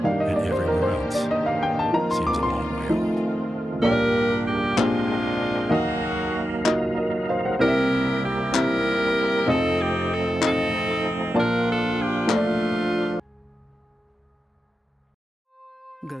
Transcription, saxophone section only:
\new Staff \with { instrumentName = "Saxophone section" } { \time 6/8 \key bes \major \tempo 4. = 64 << { r2. | r2. | bes'4 g'8 f'4. | ges'4 r2 |
bes'4 g'8 bes'4. | a'8 g'8 a'8 a'4 r8 | bes'8 a'8 g'8 f'4. | } \\ { r2. | r2. | <d' g'>4. <aes d'>4. | bes4. r4. |
<e' g'>4. <e' g'>4. | <c' ees'>4. <c' ees'>4. | <d' f'>4. <a d'>4. | } >> }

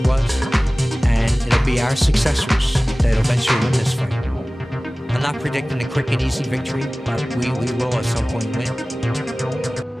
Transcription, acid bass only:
\new Staff \with { instrumentName = "Acid bass" } { \clef bass \time 4/4 \key c \minor \tempo 4 = 122 c16 bes,16 c,16 c'16 r16 c16 c16 ees'16 r16 bes,16 d16 bes16 c16 ees16 c16 c16 | c16 bes,16 c,16 c'16 r16 c16 c16 ees'16 r16 bes,16 d16 bes16 c16 ees16 c16 c16 | c16 bes,16 c,16 c'16 r16 c16 c16 ees'16 r16 bes,16 d16 bes16 c16 ees16 c16 c16 | c16 bes,16 c,16 c'16 r16 c16 c16 ees'16 r16 bes,16 d16 bes16 c16 ees16 c16 c16 |
c16 bes,16 c,16 c'16 r16 c16 c16 ees'16 r16 bes,16 d16 bes16 c16 ees16 c16 c16 | }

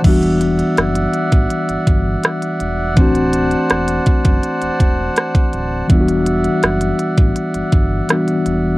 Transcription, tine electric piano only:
\new Staff \with { instrumentName = "Tine electric piano" } { \time 4/4 \key e \minor \tempo 4 = 82 <e g b d' fis'>1 | <e a c' d' fis'>1 | <e g b d' f' fis'>2. <e g b d' fis'>4 | }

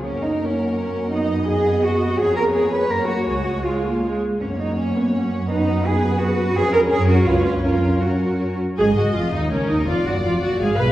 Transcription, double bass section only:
\new Staff \with { instrumentName = "Double bass section" } { \clef bass \time 3/4 \key fis \major \tempo 4 = 165 fis,2.~ | fis,2. | eis,2 fis,4 | cis,2~ cis,8 r8 |
fis,2.~ | fis,2. | eis,4 fis,4 cis,4 | fis,2~ fis,8 r8 |
\key ees \minor aes,,8 ges,,8 f,,8 ees,8 des,8 ees,8 | f,,8 ges,,8 f,,8 ges,,8 aes,,8 ces,8 | }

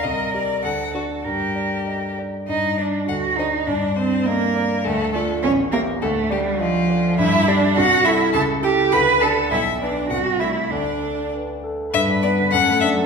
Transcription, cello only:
\new Staff \with { instrumentName = "Cello" } { \time 2/4 \key g \minor \tempo 4 = 102 bes'4 a'4 | bes'4. r8 | ees'8 d'8 fis'8 ees'8 | d'8 c'8 bes4 |
a8 a8 cis'8 bes8 | a8 g8 f4 | \key g \major e'8 d'8 fis'8 e'8 | a'8 g'8 b'8 a'8 |
e'8 d'8 fis'8 e'8 | d'4 r4 | b'4 a'4 | }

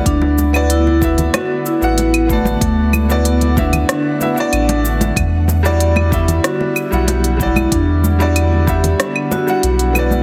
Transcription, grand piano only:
\new Staff \with { instrumentName = "Grand piano" } { \time 4/4 \key e \minor \tempo 4 = 94 <b e' fis' d''>8. <b e' fis' d''>8. <b e' fis' e''>4 r16 <b e' fis' fis''>8. <b e' fis' d''>8~ | <b e' fis' d''>8. <b e' fis' d''>8. <b e' fis' e''>4 <b e' fis' e''>16 <b e' fis' d''>4~ <b e' fis' d''>16 | r8. <g e' fis' d''>8. <g e' fis' e''>4 r16 <g e' fis' fis''>8. <g e' fis' d''>8~ | <g e' fis' d''>8. <g e' fis' d''>8. <g e' e'' fis''>4 r16 <g e' fis' fis''>8. <b e' fis' d''>8 | }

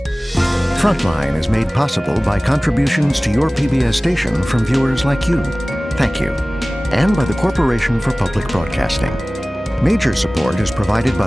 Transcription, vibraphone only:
\new Staff \with { instrumentName = "Vibraphone" } { \time 4/4 \key gis \minor \tempo 4 = 128 gis'8 ais'8 b'8 gis'8 b'8 cis''4 b'8 | dis''8 cis''8 dis''8 b'8 dis''8 cis''8 b'4 | gis'8 ais'8 b'8 gis'8 b'8 cis''4 b'8 | cis''8 b'8 cis''8 ais'8 cis''8 b'8 ais'8 cis''8 |
gis'8 ais'8 b'8 gis'8 b'8 cis''4 b'8 | dis''8 cis''8 dis''8 b'8 dis''8 cis''8 b'4 | }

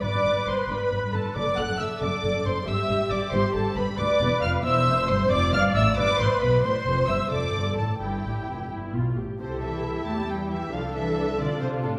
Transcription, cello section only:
\new Staff \with { instrumentName = "Cello section" } { \clef bass \time 6/8 \key g \major \tempo 4. = 91 g,16 g,16 g,16 g,16 g,16 r16 g,16 r16 g,16 g,16 g,16 g,16 | fis,16 fis,16 fis,16 fis,16 fis,16 r16 fis,16 r16 fis,16 fis,16 fis,16 fis,16 | g,16 g,16 g,16 g,16 g,16 r16 g,16 r16 g,16 g,16 g,16 g,16 | \key c \major d,8 e,8 f,8 e,8 f,8 g,8 |
f,8 g,8 a,8 g,8 a,8 b,8 | a,8 f,8 g,8 f,8 g,8 a,8 | g,8 a,8 f,8 g,8 b,8 a,8 | c8 e4 a8 g8 e8 |
f8 e4 d8 c8 a,8 | }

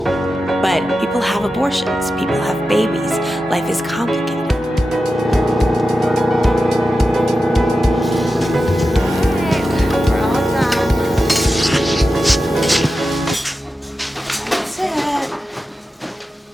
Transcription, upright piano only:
<<
  \new Staff \with { instrumentName = "Upright piano" } { \time 4/4 \key fis \mixolydian \tempo 4 = 108 << { r1 | r1 | r2 r8. <ais' fis''>16 <b' gis''>16 <ais' fis''>8 r16 | r1 |
r1 | r1 | } \\ { <cis' fis' ais' cis''>8. <cis' fis' ais' cis''>8. <cis' fis' ais' cis''>4. r16 <cis' fis' ais' dis''>8. | <cis' e' gis' cis''>8. <cis' e' gis' cis''>8. <cis' e' gis' e''>4. r16 <cis' e' gis' cis''>8. | <b dis' fis' b'>8. <b dis' fis' b'>8. <b dis' fis' gis'>4. r8 <b e' gis' b'>8~ | <b e' gis' b'>8. <b e' gis' b'>8. <b e' gis' b'>4. r16 <b e' gis' b'>8. |
<cis' fis' ais' cis''>4 <cis' fis' ais' e''>8. <cis' fis' ais' cis''>8. <cis' fis' ais' cis''>8. <cis' fis' ais' cis''>8. | <cis' e' gis' cis''>4 <cis' e' gis' cis''>8. <cis' e' gis' cis''>8. <cis' e' gis' b'>8. <cis' e' gis' cis''>8. | } >> }
  \new Staff \with { instrumentName = "Upright piano" } { \clef bass \time 4/4 \key fis \mixolydian <fis,, fis,>1 | <cis, cis>1 | <dis, dis>2.~ <dis, dis>8 <e, e>8~ | <e, e>2.~ <e, e>8 r8 |
<fis,, fis,>1 | <cis, cis>1 | }
>>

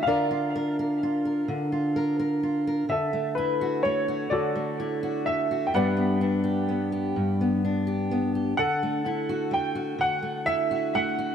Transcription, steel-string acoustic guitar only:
\new Staff \with { instrumentName = "Steel-string acoustic guitar" } { \time 6/8 \key d \major \tempo 4. = 42 << { <d' f' bes'>16 f'16 bes'16 bes'16 f'16 bes'8 f'16 bes'16 bes'16 f'16 bes'16 | r16 a16 e'16 fis'16 a16 fis'8 a16 e'16 fis'16 a16 fis'16 | <g b d' g'>16 b16 d'16 g'16 b16 g'8 b16 d'16 g'16 b16 g'16 | r16 a16 e'16 fis'16 a16 fis'8 a16 e'16 fis'16 a16 fis'16 | } \\ { d4. d4. | d4. d4. | g,4. g,4. | d4. d4. | } >> }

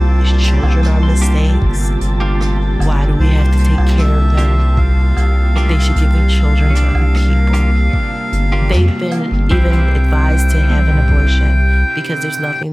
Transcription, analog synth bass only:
\new Staff \with { instrumentName = "Analog synth bass" } { \clef bass \time 4/4 \key c \mixolydian \tempo 4 = 76 c,8. c,4~ c,16 g,,8 g,,4 g,,8 | c,8. c,4.~ c,16 c,4 c,8~ | c,8. c,4~ c,16 r8 g,,8 f,16 r8 g,,16 | c,2. r4 | }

